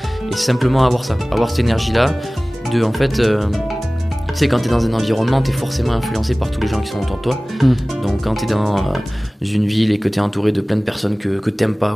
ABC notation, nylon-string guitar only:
X:1
M:4/4
L:1/16
Q:"Swing 16ths" 1/4=103
K:Ddor
V:1 name="Nylon-string guitar"
z A, z2 D G z B D3 A, z2 D G | z B D3 A, z2 D G B, A, D D D E | z2 D G z c D3 A, z2 D G z c | D3 A, z2 D G z c D3 A, z2 |]